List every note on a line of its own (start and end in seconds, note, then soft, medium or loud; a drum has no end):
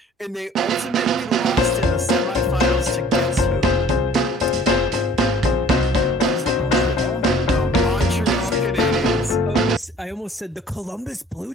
0.55 snare soft
0.69 snare medium
0.94 snare medium
1.06 snare medium
1.31 snare medium
1.45 snare medium
1.57 1.78 A#1 loud
1.57 1.75 C#4 loud
1.57 1.75 F4 medium
1.57 1.75 A#4 medium
1.57 1.75 C5 loud
1.57 kick loud
1.57 snare loud
1.57 closed hi-hat medium
1.71 closed hi-hat soft
1.83 2.14 F2 medium
1.83 2.00 C#4 medium
1.83 2.01 F4 medium
1.83 2.01 A#4 medium
1.83 2.00 C5 medium
1.83 kick medium
1.83 closed hi-hat medium
2.09 2.26 C#4 medium
2.09 2.26 F4 medium
2.09 2.26 A#4 medium
2.09 2.26 C5 medium
2.09 snare loud
2.09 closed hi-hat medium
2.35 2.45 A#1 medium
2.35 2.52 C#4 medium
2.35 2.52 F4 medium
2.35 2.53 A#4 medium
2.35 2.53 C5 medium
2.35 closed hi-hat medium
2.47 2.78 C2 medium
2.60 2.78 C#4 loud
2.60 2.78 F4 medium
2.60 2.78 A#4 medium
2.60 2.78 C5 loud
2.60 snare loud
2.60 closed hi-hat medium
2.86 3.07 A#1 medium
2.86 3.04 C#4 medium
2.86 3.04 F4 medium
2.86 3.04 A#4 medium
2.86 3.04 C5 medium
2.86 closed hi-hat medium
3.11 3.32 F1 medium
3.11 3.29 C#4 medium
3.11 3.30 F4 medium
3.11 3.30 A#4 medium
3.11 3.30 C5 medium
3.11 snare loud
3.11 closed hi-hat medium
3.37 3.58 F#1 medium
3.37 3.55 C#4 medium
3.37 3.55 F4 medium
3.37 3.56 A#4 medium
3.37 3.56 C5 medium
3.37 kick medium
3.37 closed hi-hat medium
3.63 3.84 F1 loud
3.63 3.81 C4 loud
3.63 3.81 F4 medium
3.63 3.81 G#4 medium
3.63 3.81 C5 loud
3.63 kick loud
3.63 snare loud
3.63 closed hi-hat medium
3.89 4.20 C2 medium
3.89 4.07 C4 medium
3.89 4.07 F4 medium
3.89 4.07 G#4 medium
3.89 4.07 C5 medium
3.89 kick medium
3.89 closed hi-hat medium
4.14 4.32 C4 medium
4.14 4.33 F4 medium
4.14 4.32 G#4 medium
4.14 4.32 C5 medium
4.14 snare loud
4.14 closed hi-hat medium
4.40 4.51 F1 medium
4.40 4.58 C4 medium
4.40 4.59 F4 medium
4.40 4.59 G#4 medium
4.40 4.58 C5 medium
4.40 closed hi-hat medium
4.53 4.64 F#1 medium
4.53 closed hi-hat soft
4.66 4.87 F1 medium
4.66 4.84 C4 loud
4.66 4.84 F4 medium
4.66 4.84 G#4 medium
4.66 4.84 C5 loud
4.66 snare loud
4.66 closed hi-hat medium
4.92 5.13 G#1 medium
4.92 5.10 C4 medium
4.92 5.10 F4 medium
4.92 5.10 G#4 medium
4.92 5.10 C5 medium
4.92 closed hi-hat medium
5.18 5.39 G#1 medium
5.18 5.35 C4 medium
5.18 5.36 F4 medium
5.18 5.36 G#4 medium
5.18 5.35 C5 medium
5.18 snare loud
5.18 closed hi-hat medium
5.43 5.64 A#1 medium
5.43 5.61 C4 medium
5.43 5.62 F4 medium
5.43 5.62 G#4 medium
5.43 5.62 C5 medium
5.43 kick medium
5.43 closed hi-hat medium
5.69 5.90 C2 loud
5.69 5.87 C4 loud
5.69 5.87 D#4 medium
5.69 5.87 F#4 medium
5.69 5.87 C5 loud
5.69 kick loud
5.69 snare loud
5.69 closed hi-hat medium
5.83 closed hi-hat soft
5.95 6.26 F#1 medium
5.95 6.12 C4 medium
5.95 6.12 D#4 medium
5.95 6.12 F#4 medium
5.95 6.12 C5 loud
5.95 kick medium
5.95 snare soft
5.95 closed hi-hat medium
6.20 6.38 C4 medium
6.20 6.38 D#4 medium
6.20 6.38 F#4 medium
6.20 6.38 C5 medium
6.20 snare loud
6.20 closed hi-hat medium
6.46 6.56 A#1 medium
6.46 6.63 C4 medium
6.46 6.64 D#4 medium
6.46 6.64 F#4 medium
6.46 6.64 C5 medium
6.46 closed hi-hat medium
6.59 6.90 C2 medium
6.71 6.89 C4 medium
6.71 6.89 D#4 medium
6.71 6.89 F#4 medium
6.71 6.89 C5 loud
6.71 snare loud
6.71 closed hi-hat medium
6.97 7.19 A#1 medium
6.97 7.15 C4 medium
6.97 7.15 D#4 medium
6.97 7.15 F#4 medium
6.97 7.15 C5 medium
6.97 closed hi-hat medium
7.23 7.45 F1 medium
7.23 7.41 C4 medium
7.23 7.41 D#4 medium
7.23 7.41 F#4 medium
7.23 7.41 C5 medium
7.23 snare loud
7.23 closed hi-hat medium
7.47 7.70 F#1 medium
7.47 7.66 C4 medium
7.47 7.66 D#4 medium
7.47 7.66 F#4 medium
7.47 7.66 C5 medium
7.47 kick loud
7.47 closed hi-hat medium
7.74 7.96 F1 loud
7.74 7.92 A#3 loud
7.74 7.92 C#4 medium
7.74 7.92 F4 medium
7.74 7.92 A#4 loud
7.74 kick loud
7.74 snare loud
7.74 closed hi-hat medium
8.00 8.21 F2 loud
8.00 8.18 A#3 medium
8.00 8.18 C#4 medium
8.00 8.18 F4 medium
8.00 8.18 A#4 medium
8.00 kick medium
8.00 snare soft
8.00 closed hi-hat medium
8.26 8.47 A#1 medium
8.26 8.44 A#3 medium
8.26 8.44 C#4 medium
8.26 8.44 F4 medium
8.26 8.44 A#4 medium
8.26 snare loud
8.26 closed hi-hat medium
8.51 8.73 C2 medium
8.51 8.69 A#3 medium
8.51 8.69 C#4 medium
8.51 8.70 F4 medium
8.51 8.69 A#4 medium
8.51 closed hi-hat medium
8.78 8.98 F1 loud
8.78 8.95 A3 loud
8.78 8.95 C4 medium
8.78 8.96 F4 medium
8.78 8.96 A4 loud
8.78 snare soft
8.91 snare soft
9.03 9.25 A1 medium
9.03 9.21 A3 medium
9.03 9.21 C4 medium
9.03 9.21 F4 medium
9.03 9.21 A4 medium
9.03 snare medium
9.29 9.50 F#1 medium
9.29 9.47 A3 medium
9.29 9.47 C4 medium
9.29 9.47 F4 medium
9.29 9.47 A4 medium
9.54 9.76 A1 medium
9.54 9.72 A3 medium
9.54 9.72 C4 medium
9.54 9.73 F4 medium
9.54 9.73 A4 medium
9.54 snare loud
9.68 snare medium